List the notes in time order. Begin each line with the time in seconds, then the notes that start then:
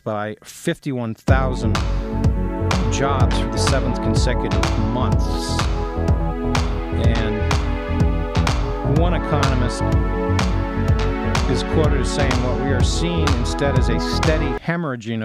1.28 F#1 F#3 A3 C#4 E4 A4, kick
1.40 F#1
1.64 F#1
1.76 F#1, kick, clap
1.88 F#1
2.12 F#1
2.24 F#1, kick
2.36 F#2
2.60 F#1
2.72 F#2, kick, clap
2.84 F#1
3.08 F#1
3.20 F#1, kick
3.32 F#1, clap
3.56 F#1
3.68 E1, kick, clap
3.80 F#1
4.04 F#1
4.16 E1, kick
4.28 E1
4.52 E1, kick, clap
4.64 F#1, kick, clap
4.76 F#1
5.00 F#1
5.12 E1 B3 G#4, kick
5.24 E1
5.48 E1
5.60 E1, kick, clap
5.72 E1
5.96 E1
6.08 E1, kick
6.20 E2
6.44 E1
6.56 E2, kick, clap
6.68 E1
6.92 E1
7.04 E1 D4, kick
7.16 E1, clap
7.40 E1
7.52 D1, kick, clap
7.64 E1
7.88 E1
8.00 E2, kick
8.12 E2
8.36 E2, kick, clap
8.48 E1, kick, clap
8.60 E1
8.84 B1
8.96 F#1 F#3 A3 C#4 E4 A4, kick
9.08 F#1
9.32 F#1
9.44 F#1, kick, clap
9.56 F#1
9.80 F#1
9.92 F#1, kick
10.04 F#2
10.28 F#1
10.40 F#2, kick, clap
10.52 F#1
10.76 F#1
10.88 F#1 F#4, kick
11.00 F#1, clap
11.24 F#1
11.36 E1, kick, clap
11.48 F#1
11.72 F#1
11.84 E1, kick
11.96 E1
12.20 E1, kick, clap
12.32 F#1, kick, clap
12.44 F#1
12.68 F#1
12.80 E1 B3 E4 G#4, kick
12.92 E1
13.16 E1
13.28 E1, kick, clap
13.40 E1
13.64 E1
13.76 E1, kick
13.88 E2
14.12 E1
14.24 E2, kick, clap
14.36 E1